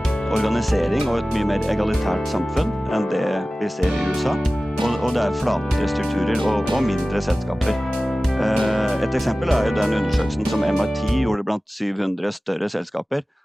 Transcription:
<<
  \new Staff \with { instrumentName = "Grand piano" } { \time 6/8 \key d \mixolydian \tempo 4. = 63 << { r2. | r2 a''16 g''16 e''8 | r2. | r2. |
r2. | r2. | } \\ { <a e' g' cis''>4 r8 <a e' g' cis''>4 r8 | <a d' fis' g' c''>4 r8 <a d' fis' c''>4 r8 | <a d' fis' c'' d''>4 r8 <a d' fis' e''>4 r8 | <b d' g' d''>4 r8 <b f' g' d''>4 r8 |
<c' e' g' d'' e''>4 r8 <c' e' g' bes' b'>4 r8 | <b d' g' d''>4 r8 <a d' fis' d''>4 r8 | } >> }
  \new Staff \with { instrumentName = "Grand piano" } { \clef bass \time 6/8 \key d \mixolydian cis4. r4. | d4. d4. | d4. r4. | d4. g,4. |
c4. r4. | d4. fis4. | }
  \new Staff \with { instrumentName = "Horn section" } { \time 6/8 \key d \mixolydian << { <a a'>4 <g g'>8 <a a'>4.~ | <a a'>2~ <a a'>8 r8 | <fis fis'>4 <a a'>8 <a a'>4 <b b'>8~ | <b b'>4 <g g'>8 <g g'>4 r8 |
<e e'>4 <g g'>8 <g g'>4. | <b b'>4. <d' d''>4 r8 | } \\ { e'4 r8 e'4.~ | e'2~ e'8 r8 | <a d'>4. <d' fis'>4 <d' g'>8~ | <d' g'>4 r8 <b d'>4. |
<g c'>4. <c' e'>4. | <d' g'>4. <fis' a'>4. | } >> }
  \new Staff \with { instrumentName = "Fingered electric bass" } { \clef bass \time 6/8 \key d \mixolydian cis,4 a,,8 e,,4. | d,4 c,8 r4. | d,2~ d,8 cis,8 | d,4. g,,4 b,,8 |
c,2~ c,8 cis,8 | d,4. d,4 cis,8 | }
  \new DrumStaff \with { instrumentName = "Drums" } \drummode { \time 6/8 <hh bd>8 hh8 <hh bd>8 <hh ss>8 hh8 hh8 | <hh bd>8 hh8 <hh bd ss>8 r4. | <cymc bd>8 hh8 <hh bd>8 <hh sn>8 hh8 hh8 | <hh bd>8 hh8 <hh sn>8 <hh sn>8 hh8 <hh bd>8 |
<hh bd>8 hh8 <hh bd>8 <hh sn>8 hh8 hh8 | <hh bd>8 hh8 <hh bd sn>8 <hh sn>8 hh8 <hh bd>8 | }
>>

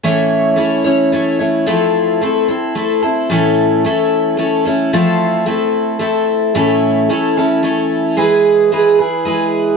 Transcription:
\new Staff \with { instrumentName = "Twelve-string acoustic guitar" } { \time 3/4 \key a \major \tempo 4 = 111 <a, e a cis' e' cis''>4 <a cis' e' cis''>8 <a cis' e' cis''>8 <a cis' e' cis''>8 <a cis' e' cis''>8 | <f a c' e' a'>4 <a c' e' a'>8 <c' e' a'>8 <a c' e' a'>8 <c' e' a'>8 | <a, e a cis' e' a'>4 <a cis' e' a'>4 <a cis' e' a'>8 <a cis' e' a'>8 | <f a c' e' a'>4 <a c' e' a'>4 <a c' e' a'>4 |
<a, e a cis' e' a'>4 <a cis' e' a'>8 <a cis' e' a'>8 <a cis' e' a'>4 | <gis e' gis' b'>4 <gis e' gis' b'>8 <e' gis' b'>8 <gis e' gis' b'>4 | }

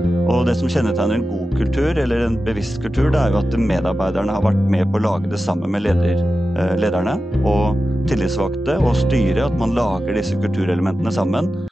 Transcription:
<<
  \new Staff \with { instrumentName = "Steel-string acoustic guitar" } { \clef bass \time 4/4 \key f \minor \tempo 4 = 82 << { c'8 aes'4 ees'2~ ees'8 | bes8 f'4 c'2~ c'8 | c'8 aes'4 ees'2~ ees'8 | <f bes c' f'>8 f'4 c'2~ c'8 | } \\ { <f, f>4 f4 c4 aes,8 bes,8 | c4 f4 g,4 f4 | f,4 f4 c4 f4 | c4 f4 g,4 f4 | } >> }
  \new Staff \with { instrumentName = "Fretless electric bass" } { \clef bass \time 4/4 \key f \minor f,2 c,2 | c,2 g,2 | f,2 c,2 | c,2 r2 | }
>>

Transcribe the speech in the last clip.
Og Det som kjennetegner en god kultur, eller en bevisst kultur, det er jo at medarbeiderne har vært med på å lage det sammen med leder, eh, lederne og tillitsvalgte og styret, at man lager disse kulturelementene sammen